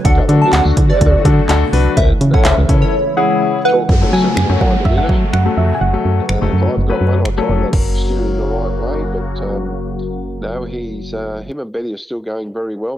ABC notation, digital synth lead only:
X:1
M:4/4
L:1/16
Q:1/4=125
K:F#m
V:1 name="Digital synth lead"
f z2 a f z2 d3 z6 | e z2 f e z2 c3 z4 B z | z16 | z16 |
z16 | z16 |]